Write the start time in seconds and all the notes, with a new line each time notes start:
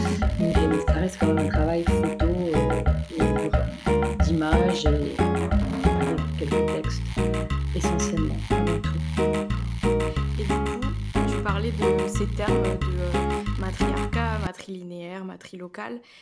Already playing: F2 C#4 F4 G#4
0.05 bombo rim, high conga, short guiro
0.22 G#1, bombo low, bombo rim, cowbell, long guiro
0.39 D#5, high conga
0.55 F2 C#4 F4 G#4 C#5, bombo low, bombo rim, low conga, short guiro
0.71 B4, bombo rim, low conga, short guiro
0.88 D#2, bombo low, bombo rim, cowbell, long guiro
1.21 F#2 D#4 F#4 A#4, bombo rim, high conga, short guiro
1.37 bombo rim, high conga, short guiro
1.54 A#1, bombo low, bombo rim, cowbell, long guiro
1.87 F#2 D#4 F#4 A#4, bombo low, bombo rim, high conga, short guiro
2.03 bombo rim, short guiro
2.20 G#1, bombo low, bombo rim, cowbell, long guiro
2.38 low conga
2.54 B1 D#4 G#4 B4, bombo rim, high conga, short guiro
2.70 bombo rim, short guiro
2.86 D#2, bombo low, bombo rim, cowbell, long guiro
3.20 B1 D#4 G#4 B4, bombo rim, high conga, low conga, short guiro
3.36 bombo rim, short guiro
3.53 A#1, bombo low, bombo rim, cowbell, long guiro
3.86 D2 D4 F4 A#4, bombo rim, high conga, short guiro
4.02 bombo rim, high conga, short guiro
4.19 F2, bombo low, bombo rim, cowbell, long guiro
4.52 D2 D4 F4 A#4, bombo low, bombo rim, high conga, short guiro
4.69 bombo rim, short guiro
4.86 C#2, bombo low, bombo rim, cowbell, long guiro
5.03 low conga
5.19 F2 C#4 F4 G#4, bombo rim, high conga, high timbale, short guiro
5.35 bombo rim, high conga, short guiro
5.41 high timbale
5.51 G#1, bombo low, bombo rim, cowbell, high conga, long guiro
5.62 low timbale
5.69 low conga, low timbale
5.84 F2 C#4 F4 G#4, bombo low, bombo rim, low conga, low timbale, short guiro
5.96 low timbale
6.01 bombo rim, low conga, short guiro
6.07 low timbale
6.17 D#2, high timbale, long guiro
6.51 D#4 F#4 A#4, high conga, high timbale, short guiro
6.68 high timbale, short guiro
6.84 A#1, high timbale, long guiro
7.16 A#1 D#4 F#4 A#4, high conga, high timbale, short guiro
7.34 high timbale, short guiro
7.50 C#2, high timbale, long guiro
7.84 C#4 F4 G#4, high conga, high timbale, short guiro
8.00 high conga, high timbale, short guiro
8.17 G#1, high timbale, long guiro
8.50 G#1 C#4 F4 G#4, high conga, high timbale, short guiro
8.67 high timbale, short guiro
8.84 D#2, high timbale, long guiro
9.16 D#4 F#4 A#4, high conga, high timbale, short guiro
9.33 high conga, high timbale, short guiro
9.50 A#1, high timbale, long guiro
9.83 A#1 D#4 F#4 A#4, high conga, high timbale, short guiro
10.00 high timbale, short guiro
10.16 C#2, high timbale, long guiro
10.49 C#4 F4 G#4, high conga, high timbale, short guiro
10.66 high conga, high timbale, short guiro
10.82 G#1, high timbale, long guiro
11.15 G#1 C#4 F4 G#4, high conga, high timbale, low timbale, short guiro
11.32 high timbale, short guiro
11.48 D#2, high timbale, long guiro
11.81 D#4 F#4 A#4, high conga, high timbale, short guiro
11.98 high conga, high timbale, short guiro
12.14 A#1, high timbale, long guiro
12.47 A#1 D#4 F#4 A#4, high conga, high timbale, low timbale, short guiro
12.65 high timbale, short guiro
12.81 C#2, high timbale, long guiro
13.13 C#4 F4 G#4, high conga, high timbale, short guiro
13.30 high conga, high timbale, short guiro
13.46 G#1, high timbale, long guiro
13.80 G#1 C#4 F4 G#4, high conga, high timbale, low timbale, short guiro
13.97 high timbale, short guiro
14.13 D#2, high timbale, long guiro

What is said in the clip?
Mais ça reste quand même un travail photo euh, et d'images et avec quelques textes essentiellement, avant tout. D'accord. Et du coup, tu parlais de ces termes de euh, matriarcat, matrilinéaire, matrilocal.